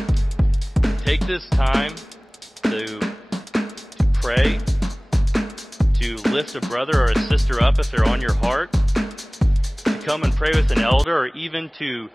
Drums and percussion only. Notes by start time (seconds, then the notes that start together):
0.09 kick, closed hi-hat
0.17 open hi-hat
0.31 closed hi-hat
0.39 kick
0.54 closed hi-hat
0.62 open hi-hat
0.76 kick, closed hi-hat
0.84 snare
0.99 closed hi-hat
1.07 kick, open hi-hat
1.21 snare, closed hi-hat
1.52 kick, snare, open hi-hat
1.66 closed hi-hat
1.74 snare
1.89 closed hi-hat
1.97 open hi-hat
2.12 closed hi-hat
2.34 closed hi-hat
2.42 open hi-hat
2.57 closed hi-hat
2.65 snare
2.79 closed hi-hat
2.87 open hi-hat
3.02 snare, closed hi-hat
3.32 snare, open hi-hat
3.47 closed hi-hat
3.55 snare
3.69 closed hi-hat
3.77 open hi-hat
3.92 closed hi-hat
3.99 kick, maracas
4.15 closed hi-hat
4.22 open hi-hat, maracas
4.37 kick, closed hi-hat, maracas
4.45 snare, maracas
4.60 closed hi-hat
4.67 kick, open hi-hat, maracas
4.82 snare, closed hi-hat, maracas
4.90 maracas
5.13 kick, snare, open hi-hat, maracas
5.27 closed hi-hat, maracas
5.35 snare, maracas
5.50 closed hi-hat
5.58 open hi-hat, maracas
5.72 closed hi-hat, maracas
5.80 kick, maracas
5.95 closed hi-hat
6.02 open hi-hat, maracas
6.17 closed hi-hat, maracas
6.25 snare, maracas
6.40 closed hi-hat
6.48 open hi-hat, maracas
6.63 snare, closed hi-hat, maracas
6.71 maracas
6.93 kick, snare, open hi-hat, maracas
7.07 closed hi-hat, maracas
7.16 snare, maracas
7.30 kick, closed hi-hat
7.38 open hi-hat, maracas
7.53 closed hi-hat, maracas
7.61 kick, maracas
7.75 closed hi-hat
7.83 open hi-hat, maracas
7.97 kick, closed hi-hat, maracas
8.06 snare, maracas
8.21 closed hi-hat
8.29 kick, open hi-hat, maracas
8.43 snare, closed hi-hat, maracas
8.51 maracas
8.74 kick, snare, open hi-hat, maracas
8.88 closed hi-hat, maracas
8.96 snare, maracas
9.11 closed hi-hat
9.18 open hi-hat, maracas
9.33 closed hi-hat, maracas
9.41 kick, maracas
9.56 closed hi-hat
9.64 open hi-hat, maracas
9.78 closed hi-hat, maracas
9.86 snare, maracas
10.01 closed hi-hat
10.09 open hi-hat, maracas
10.24 kick, snare, closed hi-hat, maracas
10.31 maracas
10.46 closed hi-hat
10.53 kick, snare, open hi-hat, maracas
10.69 closed hi-hat, maracas
10.77 snare, maracas
10.91 kick, closed hi-hat
10.99 open hi-hat, maracas